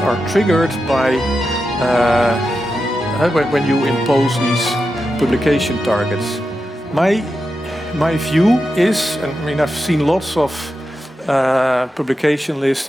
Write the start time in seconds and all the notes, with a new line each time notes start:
Already playing: D#4 F#4 G#5
0.07 F#1 F#2 F4 F5
0.20 D#4 D#5
0.31 G#1 G#3 B3 D#4 F#4
0.36 G#2 D#4 F#5
0.61 F1 F2 G#4 G#5
0.88 D#2 A#4 A#5
1.11 G#3 C#4 F4 B4 B5
1.15 C#2 F4 B5
1.41 D#2 A#4 A#5
1.68 F1 F2 G#4 G#5
1.89 A#3 C#4 F#4
1.94 F#1 F#2 F#4 F#5
2.20 G#1 G#2 G#4 G#5
2.47 A#1 A#2 A#4 A#5
2.70 B1 A#3 D#4 F#4 B4
2.74 B2 D#4 B5
2.99 G#1 G#2 G#4 G#5
3.26 A#1 A#2 F#4 F#5
3.49 B3 F4 G#4
3.54 G#1 G#2 F4 G#4 G#5
3.81 A#1 A#2 A#4 A#5
4.09 B1 B2 B4 B5
4.31 A#3 F4 G#4
4.36 A#1 A#2 F4 D5 D6
4.65 B1 B2 F#4 F#5
4.94 D2 D3 F4 F5
5.20 D#2 D#3 A#3 D#4 F#4
5.24 D#3 D#4 F#4 D#5
5.55 F#2 F#3
5.85 G#2 G#3
6.18 A#2 A#3
6.50 F#2 F#3
6.84 F2 F3
7.19 D#2 D#3 F#4 D#5
7.27 A#3
7.34 D#4
7.41 F#4
7.48 D#5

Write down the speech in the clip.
are triggered by uh, uh when you impose these publication targets. My my view is, and I mean I've seen lots of uh, publication lists